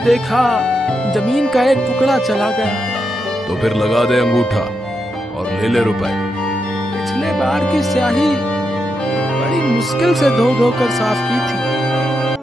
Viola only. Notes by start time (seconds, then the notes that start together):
0.59 D4
1.46 D4
2.34 F4
3.24 G4
4.19 D#4
5.13 D#4
5.44 D4
5.73 D4
6.03 D4
6.33 D4
6.62 D4
6.92 D4
7.21 D4
7.50 D4
7.79 D4
8.09 D4
8.38 D4
8.68 D4
8.98 D#4
9.28 D#4
9.56 D#4
9.86 D#4
10.16 D#4
10.45 D#4
10.74 F4
11.02 F4
11.31 F4
11.60 D#4
11.89 D#4
12.17 D#4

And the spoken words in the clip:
देखा ज़मीन का एक टुकड़ा चला गया। तो फिर लगा दे अंगूठा और ले ले रुपए। पिछले बार की स्याही बड़ी मुश्किल से धो धोकर साफ़ की थी।